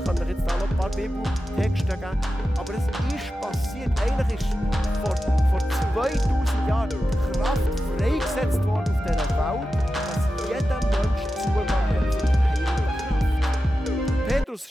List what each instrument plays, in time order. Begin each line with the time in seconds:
Already playing: analog synth pad C4 A#4 D#5
0.06 fm bass F1, analog synth pad F3, kick, closed hi-hat
0.17 cross-stick, closed hi-hat
0.38 fm bass D#1
0.49 cross-stick, clap, closed hi-hat
0.57 analog synth pad G#4, closed hi-hat
0.71 kick, cross-stick
0.82 analog synth pad G5, closed hi-hat
0.93 fm bass F1, closed hi-hat
1.04 cross-stick
1.25 kick, cross-stick, clap, closed hi-hat
1.36 closed hi-hat
1.47 closed hi-hat
1.58 fm bass G2, kick, cross-stick
1.63 closed hi-hat
1.80 analog synth pad G3, kick, cross-stick, closed hi-hat
1.90 analog synth pad D4, closed hi-hat
2.12 fm bass F1, cross-stick
2.23 analog synth pad B4, clap, closed hi-hat
2.40 cross-stick
2.45 kick
2.56 analog synth pad F5, closed hi-hat
2.67 cross-stick, closed hi-hat
2.78 kick
2.88 cross-stick
2.94 clap
2.99 kick
3.10 closed hi-hat
3.21 cross-stick, closed hi-hat
3.43 cross-stick, closed hi-hat
3.45 cross-stick
3.48 cross-stick
3.51 analog synth pad G#3, kick, cross-stick, closed hi-hat
3.64 closed hi-hat
3.75 analog synth pad D#4, cross-stick
3.81 cross-stick
3.86 fm bass G#1, kick, cross-stick
3.90 analog synth pad A#4, cross-stick
3.97 cross-stick, clap, closed hi-hat
4.08 closed hi-hat
4.19 kick
4.30 analog synth pad C5, cross-stick, closed hi-hat
4.41 fm bass D#1, closed hi-hat
4.51 cross-stick, closed hi-hat
4.62 fm bass D#1
4.73 kick, clap, closed hi-hat
4.84 soft synth lead D#5, cross-stick, closed hi-hat
4.95 closed hi-hat
5.06 kick, cross-stick, closed hi-hat
5.11 closed hi-hat
5.17 closed hi-hat
5.22 closed hi-hat
5.27 fm bass C2, analog synth pad C3, soft synth lead G5, cross-stick
5.38 kick, closed hi-hat
5.49 analog synth pad C4, cross-stick
5.52 cross-stick
5.55 cross-stick
5.57 cross-stick, closed hi-hat
5.71 clap
5.82 kick, cross-stick, closed hi-hat, high tom
5.91 analog synth pad D5, soft synth lead G#5
6.04 cross-stick, closed hi-hat
6.06 closed hi-hat
6.09 closed hi-hat
6.12 closed hi-hat
6.14 fm bass G1, soft synth lead G5, closed hi-hat
6.17 closed hi-hat
6.20 closed hi-hat
6.23 kick, closed hi-hat
6.25 closed hi-hat
6.31 cross-stick
6.36 fm bass C2
6.47 clap, closed hi-hat
6.58 cross-stick
6.69 kick
6.91 cross-stick, closed hi-hat, high tom
7.01 fm bass F1, analog synth pad F3, soft synth lead C5
7.12 kick, cross-stick, closed hi-hat
7.34 fm bass D#1, closed hi-hat
7.43 analog synth pad G#4, cross-stick, clap
7.56 kick, closed hi-hat, high tom
7.67 soft synth lead A#4, cross-stick
7.78 analog synth pad G5, closed hi-hat
7.88 fm bass F1, soft synth lead C5
7.99 kick, cross-stick, closed hi-hat
8.07 cross-stick, high tom
8.14 cross-stick
8.21 cross-stick, clap, closed hi-hat
8.24 soft synth lead D#5, closed hi-hat
8.26 closed hi-hat
8.29 soft synth lead D5, closed hi-hat
8.43 kick, high tom
8.54 fm bass G2, cross-stick
8.56 cross-stick
8.59 cross-stick
8.62 cross-stick
8.75 analog synth pad G3, soft synth lead F5, cross-stick
8.84 analog synth pad D3, kick, closed hi-hat
9.08 fm bass F1, closed hi-hat
9.13 closed hi-hat
9.19 clap, closed hi-hat
9.24 closed hi-hat
9.30 kick, cross-stick, closed hi-hat, high tom
9.32 high tom
9.35 high tom
9.38 analog synth pad F4, high tom
9.41 high tom
9.43 high tom
9.46 high tom
9.49 high tom
9.54 analog synth pad B4
9.62 soft synth lead D#5, cross-stick
9.73 kick, closed hi-hat
9.79 cross-stick, closed hi-hat
9.88 closed hi-hat
9.95 clap, closed hi-hat
9.98 closed hi-hat
10.00 closed hi-hat
10.03 closed hi-hat
10.06 closed hi-hat
10.09 closed hi-hat
10.11 closed hi-hat
10.14 kick, cross-stick, closed hi-hat
10.28 soft synth lead D5
10.38 closed hi-hat, high tom
10.41 cross-stick, closed hi-hat, high tom
10.46 soft synth lead D5, closed hi-hat, high tom
10.49 analog synth pad G#3, high tom
10.53 high tom
10.57 kick, closed hi-hat, high tom
10.66 cross-stick
10.81 fm bass G#1, analog synth pad D#4, closed hi-hat
10.87 analog synth pad G4
10.93 analog synth pad C5, cross-stick, clap
11.04 kick, closed hi-hat
11.25 analog synth pad A#4, cross-stick, closed hi-hat
11.29 closed hi-hat
11.33 soft synth lead G5, closed hi-hat
11.36 closed hi-hat
11.40 closed hi-hat
11.43 kick, cross-stick, closed hi-hat
11.47 cross-stick, closed hi-hat
11.53 cross-stick
11.55 cross-stick
11.58 cross-stick, high tom
11.61 cross-stick
11.63 cross-stick
11.66 fm bass G#1, cross-stick, clap, closed hi-hat
11.80 soft synth lead D#5, cross-stick
11.91 kick, high tom
12.01 fm bass G#1, cross-stick
12.12 closed hi-hat
12.20 fm bass C2, analog synth pad C3, soft synth lead G5, cross-stick, closed hi-hat
12.27 closed hi-hat
12.34 kick, closed hi-hat
12.45 cross-stick
12.56 closed hi-hat
12.66 analog synth pad C4, clap
12.78 kick, closed hi-hat, high tom
12.88 soft synth lead G#5
12.99 analog synth pad D5, cross-stick, closed hi-hat
13.10 fm bass G1, soft synth lead G5
13.21 kick, closed hi-hat
13.32 fm bass C2, cross-stick
13.43 clap
13.54 cross-stick, closed hi-hat
13.65 kick
13.86 cross-stick, closed hi-hat, high tom
13.97 fm bass F1, analog synth pad F3, soft synth lead C5
14.08 kick, cross-stick, closed hi-hat
14.30 fm bass D#1, closed hi-hat
14.41 cross-stick